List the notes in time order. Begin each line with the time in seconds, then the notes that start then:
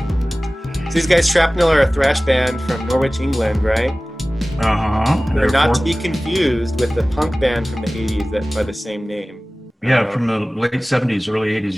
Already playing: A1 A3 E4 G4
0.10 kick, low conga
0.21 muted conga
0.31 closed hi-hat, low conga
0.43 low woodblock
0.64 high conga
0.74 A1, closed hi-hat, high conga
0.86 low woodblock
0.96 snare
1.08 high conga
1.18 kick, closed hi-hat
1.29 low woodblock
1.39 A1
1.61 open hi-hat
1.72 low conga
1.82 D2 D3, kick, low conga
2.04 closed hi-hat, low conga
2.15 low woodblock
2.47 D2, closed hi-hat
2.69 snare
2.80 low woodblock
2.90 C6, closed hi-hat, low conga
3.02 high conga
3.12 D2
3.33 open hi-hat, muted conga
3.45 high conga, low woodblock
3.55 kick, low conga
3.76 closed hi-hat, low conga
3.88 low woodblock
4.19 A1, closed hi-hat, high conga
4.41 snare
4.52 high conga
4.63 C6, kick, closed hi-hat
4.84 D2
5.06 A5, open hi-hat
5.18 A5, low conga
5.27 D2, kick, low conga
5.48 closed hi-hat, low conga
5.61 low woodblock
5.92 D2, closed hi-hat
6.14 snare
6.26 low woodblock
6.35 closed hi-hat, low conga
6.47 high conga
6.57 D2
6.79 open hi-hat, muted conga
6.90 high conga, low woodblock
7.00 kick, low conga
7.12 muted conga
7.22 closed hi-hat, low conga
7.33 kick, low woodblock
7.43 D2
7.56 high conga
7.65 open hi-hat, high conga
7.77 low woodblock
7.87 snare
7.98 high conga
8.08 kick, closed hi-hat
8.20 muted conga, low woodblock
8.42 snare
8.51 open hi-hat
8.63 low conga
8.73 A2 E3 A3